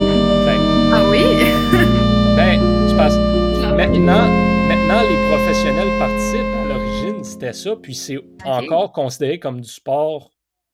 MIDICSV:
0, 0, Header, 1, 5, 480
1, 0, Start_track
1, 0, Tempo, 619835
1, 832, Tempo, 674916
1, 1303, Time_signature, 3, 2, 24, 8
1, 1792, Tempo, 738916
1, 6249, End_track
2, 0, Start_track
2, 0, Title_t, "Violin"
2, 0, Program_c, 0, 40
2, 0, Note_on_c, 0, 74, 57
2, 2550, Note_off_c, 0, 74, 0
2, 2730, Note_on_c, 0, 72, 47
2, 4748, Note_off_c, 0, 72, 0
2, 6249, End_track
3, 0, Start_track
3, 0, Title_t, "Upright piano"
3, 0, Program_c, 1, 0
3, 0, Note_on_c, 1, 43, 51
3, 0, Note_on_c, 1, 63, 38
3, 38, Control_c, 1, 64, 127
3, 114, Note_on_c, 1, 58, 38
3, 183, Note_off_c, 1, 63, 0
3, 233, Note_on_c, 1, 74, 42
3, 301, Note_off_c, 1, 58, 0
3, 461, Note_on_c, 1, 63, 41
3, 588, Note_on_c, 1, 58, 40
3, 614, Note_off_c, 1, 74, 0
3, 657, Note_off_c, 1, 63, 0
3, 707, Note_on_c, 1, 74, 34
3, 783, Note_off_c, 1, 58, 0
3, 946, Note_on_c, 1, 63, 37
3, 1066, Note_on_c, 1, 58, 38
3, 1087, Note_off_c, 1, 74, 0
3, 1134, Note_off_c, 1, 63, 0
3, 1179, Note_on_c, 1, 74, 37
3, 1256, Note_off_c, 1, 58, 0
3, 1275, Note_off_c, 1, 43, 0
3, 1294, Note_on_c, 1, 46, 42
3, 1301, Note_off_c, 1, 74, 0
3, 1317, Control_c, 1, 64, 0
3, 1426, Note_on_c, 1, 65, 33
3, 1435, Control_c, 1, 64, 127
3, 1556, Note_on_c, 1, 56, 34
3, 1620, Note_off_c, 1, 65, 0
3, 1674, Note_on_c, 1, 74, 35
3, 1748, Note_off_c, 1, 56, 0
3, 1912, Note_on_c, 1, 65, 35
3, 2034, Note_on_c, 1, 56, 31
3, 2049, Note_off_c, 1, 74, 0
3, 2096, Note_off_c, 1, 65, 0
3, 2141, Note_on_c, 1, 74, 33
3, 2217, Note_off_c, 1, 56, 0
3, 2384, Note_on_c, 1, 65, 32
3, 2501, Note_on_c, 1, 56, 30
3, 2525, Note_off_c, 1, 74, 0
3, 2575, Note_off_c, 1, 65, 0
3, 2624, Note_on_c, 1, 74, 34
3, 2694, Note_off_c, 1, 56, 0
3, 2711, Note_off_c, 1, 46, 0
3, 2743, Note_off_c, 1, 74, 0
3, 2746, Note_on_c, 1, 41, 34
3, 2756, Control_c, 1, 64, 0
3, 2789, Note_on_c, 1, 53, 35
3, 2837, Note_on_c, 1, 56, 34
3, 2866, Control_c, 1, 64, 127
3, 2880, Note_on_c, 1, 65, 33
3, 2924, Note_on_c, 1, 72, 35
3, 2971, Note_on_c, 1, 77, 36
3, 4764, Note_off_c, 1, 41, 0
3, 4807, Note_off_c, 1, 53, 0
3, 4856, Note_off_c, 1, 56, 0
3, 4898, Note_off_c, 1, 65, 0
3, 4942, Note_off_c, 1, 72, 0
3, 4989, Note_off_c, 1, 77, 0
3, 5649, Control_c, 1, 64, 0
3, 6249, End_track
4, 0, Start_track
4, 0, Title_t, "Cello"
4, 0, Program_c, 2, 42
4, 0, Note_on_c, 2, 51, 49
4, 1288, Note_off_c, 2, 51, 0
4, 1292, Note_on_c, 2, 56, 45
4, 2549, Note_off_c, 2, 56, 0
4, 2739, Note_on_c, 2, 56, 39
4, 4757, Note_off_c, 2, 56, 0
4, 6249, End_track
5, 0, Start_track
5, 0, Title_t, "Sub bass"
5, 0, Program_c, 3, 38
5, 0, Note_on_c, 3, 31, 55
5, 1302, Note_on_c, 3, 34, 60
5, 1313, Note_off_c, 3, 31, 0
5, 2736, Note_off_c, 3, 34, 0
5, 2740, Note_on_c, 3, 29, 55
5, 4759, Note_off_c, 3, 29, 0
5, 6249, End_track
0, 0, End_of_file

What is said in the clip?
Fait Ah oui? ben, c'est parce maintenant, maintenant, les professionnels participent. À l'origine, c'était ça, puis c'est encore considéré comme du sport